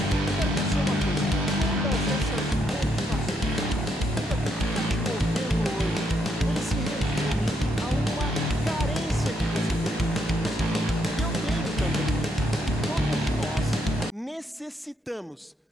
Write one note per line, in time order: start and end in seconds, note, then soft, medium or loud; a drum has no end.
0.00 0.12 G2 loud
0.00 0.11 D3 loud
0.00 0.10 G3 loud
0.11 0.22 G2 loud
0.11 0.40 G2 medium
0.11 0.41 D3 medium
0.11 0.42 G3 medium
0.11 kick loud
0.11 crash medium
0.27 0.37 G1 medium
0.27 snare loud
0.41 0.52 D1 medium
0.41 0.71 G2 loud
0.41 0.70 D3 medium
0.41 0.70 G3 loud
0.41 kick loud
0.41 crash medium
0.56 0.66 E2 medium
0.56 snare loud
0.71 0.82 G1 medium
0.71 0.99 G2 medium
0.71 1.00 D3 medium
0.71 1.01 G3 medium
0.71 kick medium
0.71 crash medium
0.86 0.97 D2 medium
0.86 snare loud
1.01 1.12 G1 loud
1.01 1.32 G2 loud
1.01 1.31 D3 medium
1.01 1.30 G3 loud
1.01 kick medium
1.01 crash medium
1.17 1.27 E1 medium
1.17 snare loud
1.31 1.42 G2 medium
1.31 1.60 G2 medium
1.31 1.61 D3 medium
1.31 1.61 G3 medium
1.31 kick loud
1.31 crash medium
1.47 1.57 G1 medium
1.47 snare loud
1.61 1.72 D1 medium
1.61 1.92 G2 medium
1.61 1.91 D3 medium
1.61 1.90 G3 loud
1.61 kick loud
1.61 snare medium
1.76 1.86 E2 medium
1.91 2.01 G1 medium
1.91 2.21 G2 medium
1.91 2.21 D3 medium
1.91 2.21 G3 medium
1.91 kick medium
1.91 snare medium
2.06 2.16 C#2 medium
2.06 snare medium
2.21 2.35 D1 medium
2.21 2.50 D2 medium
2.21 2.50 A2 loud
2.21 2.51 D3 loud
2.21 kick loud
2.21 open hi-hat soft
2.35 2.51 D1 loud
2.35 snare loud
2.51 2.65 D1 medium
2.51 2.65 D2 medium
2.51 2.65 A2 medium
2.51 kick loud
2.51 open hi-hat medium
2.65 2.81 D1 medium
2.65 snare loud
2.82 2.96 D1 medium
2.82 2.95 D2 medium
2.82 2.96 A2 loud
2.82 kick loud
2.82 open hi-hat medium
2.96 3.11 D1 loud
2.96 snare loud
3.12 3.26 D1 medium
3.12 3.25 D2 medium
3.12 3.25 A2 medium
3.12 kick medium
3.12 open hi-hat medium
3.27 3.41 D1 medium
3.27 snare loud
3.42 3.55 D1 loud
3.42 3.71 D2 medium
3.42 3.71 A2 loud
3.42 3.71 D3 medium
3.42 kick loud
3.42 open hi-hat medium
3.56 3.71 D1 medium
3.56 snare loud
3.71 3.86 D1 medium
3.71 3.85 D2 medium
3.71 3.85 A2 medium
3.71 kick loud
3.71 open hi-hat medium
3.87 4.01 D1 medium
3.87 snare loud
4.01 4.16 D1 medium
4.01 4.15 D2 medium
4.01 4.15 A2 medium
4.01 kick loud
4.01 open hi-hat medium
4.16 4.30 D1 medium
4.16 snare loud
4.31 4.46 D1 medium
4.31 4.45 D2 medium
4.31 4.45 A2 medium
4.31 kick loud
4.31 open hi-hat soft
4.46 4.60 A1 medium
4.46 snare loud
4.60 4.75 A1 loud
4.60 4.89 A2 medium
4.60 4.90 E3 medium
4.60 4.91 A3 loud
4.60 kick loud
4.60 open hi-hat medium
4.76 4.90 A1 loud
4.76 snare loud
4.90 5.06 A1 medium
4.90 5.04 A2 medium
4.90 5.05 E3 medium
4.90 kick loud
4.90 open hi-hat medium
5.06 5.20 A1 loud
5.06 snare loud
5.20 5.35 A1 medium
5.20 5.35 A2 medium
5.20 5.35 E3 medium
5.20 kick loud
5.20 open hi-hat medium
5.36 5.50 A1 medium
5.36 snare loud
5.50 5.65 A1 loud
5.50 5.65 A2 medium
5.50 5.65 E3 medium
5.50 kick loud
5.50 open hi-hat medium
5.66 5.80 A1 medium
5.66 snare loud
5.79 5.95 A1 medium
5.79 6.09 A2 medium
5.79 6.10 E3 medium
5.79 6.10 A3 loud
5.79 kick medium
5.79 open hi-hat medium
5.96 6.10 A1 medium
5.96 snare loud
6.10 6.25 A1 medium
6.10 6.24 A2 medium
6.10 6.24 E3 medium
6.10 kick loud
6.10 open hi-hat medium
6.25 6.40 A1 medium
6.25 snare loud
6.41 6.55 A1 medium
6.41 6.55 A2 medium
6.41 6.55 E3 medium
6.41 kick loud
6.41 open hi-hat medium
6.56 6.71 A1 medium
6.56 snare loud
6.71 6.86 A1 medium
6.71 6.85 A2 medium
6.71 6.85 E3 medium
6.71 kick loud
6.71 open hi-hat medium
6.86 7.00 A1 medium
6.86 snare loud
7.01 7.15 D1 medium
7.01 7.30 D2 medium
7.01 7.31 A2 medium
7.01 7.31 D3 loud
7.01 kick loud
7.01 open hi-hat medium
7.16 7.30 D1 medium
7.16 snare loud
7.31 7.46 D1 medium
7.31 7.45 D2 medium
7.31 7.45 A2 medium
7.31 kick loud
7.31 open hi-hat medium
7.46 7.61 D1 medium
7.46 snare loud
7.61 7.75 D1 medium
7.61 7.74 D2 medium
7.61 7.75 A2 medium
7.61 kick loud
7.61 open hi-hat medium
7.76 7.90 D1 medium
7.76 snare loud
7.91 8.06 D1 medium
7.91 8.05 D2 medium
7.91 8.05 A2 medium
7.91 kick medium
7.91 open hi-hat soft
8.06 8.20 D1 medium
8.06 snare loud
8.20 8.35 D1 loud
8.20 8.50 D2 medium
8.20 8.50 A2 medium
8.20 8.51 D3 loud
8.20 kick loud
8.20 open hi-hat soft
8.36 8.50 D1 medium
8.36 snare loud
8.50 8.65 D1 loud
8.50 8.65 D2 medium
8.50 8.65 A2 medium
8.50 kick loud
8.50 open hi-hat medium
8.65 8.80 D1 medium
8.65 snare loud
8.80 8.95 D1 medium
8.80 8.94 D2 medium
8.80 8.94 A2 medium
8.80 kick loud
8.80 open hi-hat medium
8.96 9.09 D1 medium
8.96 snare loud
9.10 9.24 D1 loud
9.10 9.24 D2 medium
9.10 9.24 A2 medium
9.10 kick medium
9.10 open hi-hat soft
9.26 9.39 A1 medium
9.26 snare loud
9.40 9.55 A1 loud
9.40 9.69 A2 medium
9.40 9.69 E3 medium
9.40 9.70 A3 loud
9.40 kick medium
9.40 open hi-hat medium
9.56 9.69 A1 loud
9.56 snare loud
9.70 9.84 A1 medium
9.70 9.84 A2 medium
9.70 9.84 E3 medium
9.70 kick loud
9.70 open hi-hat medium
9.85 9.99 A1 medium
9.85 snare loud
10.00 10.14 A1 medium
10.00 10.14 A2 medium
10.00 10.14 E3 medium
10.00 kick loud
10.00 open hi-hat medium
10.16 10.29 A1 medium
10.16 snare loud
10.29 10.44 A1 loud
10.29 10.44 A2 medium
10.29 10.44 E3 medium
10.29 kick loud
10.29 open hi-hat medium
10.45 10.59 A1 loud
10.45 snare loud
10.59 10.74 A1 loud
10.59 10.89 A2 medium
10.59 10.89 E3 medium
10.59 10.89 A3 medium
10.59 kick loud
10.59 open hi-hat medium
10.75 10.89 A1 medium
10.75 snare loud
10.89 11.03 A1 medium
10.89 11.03 A2 medium
10.89 11.03 E3 medium
10.89 kick loud
10.89 open hi-hat medium
11.03 11.18 A1 medium
11.03 snare loud
11.19 11.32 A1 medium
11.19 11.33 A2 medium
11.19 11.33 E3 medium
11.19 kick loud
11.19 open hi-hat medium
11.33 11.48 A1 loud
11.33 snare loud
11.49 11.62 A1 loud
11.49 11.63 A2 medium
11.49 11.63 E3 medium
11.49 kick loud
11.49 snare medium
11.63 11.78 A1 medium
11.63 snare medium
11.78 11.93 D1 loud
11.78 12.07 D2 medium
11.78 12.08 A2 loud
11.78 12.08 D3 loud
11.78 kick loud
11.78 open hi-hat medium
11.93 12.08 D1 medium
11.93 snare loud
12.08 12.21 D1 medium
12.08 12.22 D2 medium
12.08 12.22 A2 medium
12.08 kick loud
12.08 open hi-hat medium
12.22 12.37 D1 medium
12.22 snare loud
12.38 12.52 D1 medium
12.38 12.52 D2 medium
12.38 12.52 A2 medium
12.38 kick loud
12.38 open hi-hat medium
12.53 12.67 D1 loud
12.53 snare loud
12.67 12.82 D1 loud
12.67 12.82 D2 medium
12.67 12.82 A2 medium
12.67 kick medium
12.67 open hi-hat soft
12.83 12.97 D1 medium
12.83 snare loud
12.97 13.12 D1 loud
12.97 13.27 D2 medium
12.97 13.27 A2 medium
12.97 13.27 D3 loud
12.97 kick loud
12.97 open hi-hat soft
13.13 13.26 D1 loud
13.13 snare loud
13.27 13.41 D1 medium
13.27 13.41 D2 medium
13.27 13.41 A2 medium
13.27 kick loud
13.27 open hi-hat medium
13.42 13.56 D1 medium
13.42 snare loud
13.57 13.71 D1 medium
13.57 13.71 D2 medium
13.57 13.71 A2 medium
13.57 kick loud
13.57 open hi-hat medium
13.71 13.86 D1 loud
13.71 snare loud
13.86 14.00 D1 medium
13.86 14.00 D2 medium
13.86 14.00 A2 medium
13.86 kick loud
13.86 open hi-hat medium
14.00 14.10 A1 medium
14.00 snare loud